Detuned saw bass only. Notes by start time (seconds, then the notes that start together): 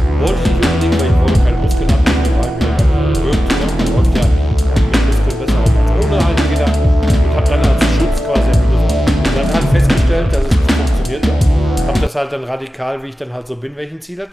Already playing: D2
0.27 E1
0.63 E2
1.35 E1
1.72 D#1
1.89 D2
2.61 D2
3.15 E1
3.51 E1
4.04 E1
4.22 D2
4.59 C#2
4.76 A1
5.48 A1
6.02 D2
6.38 D2
7.10 D2
7.64 A1
8.36 A1
8.89 D2
9.25 E1
9.97 E1
10.51 D2
11.23 D2
11.77 E1